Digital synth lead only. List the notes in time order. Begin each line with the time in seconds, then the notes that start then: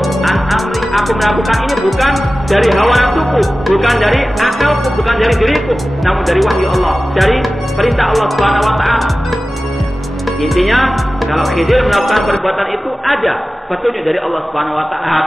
0.04 C#5
0.74 B4
0.82 B4
1.69 B4
1.92 C#5
2.71 C#5
3.81 C#5
4.36 E5
4.60 C#5
6.49 C#5
7.60 C#5
8.30 B4
8.39 B4
9.24 B4
9.48 C#5
10.26 C#5
11.36 C#5
11.92 E5
12.15 C#5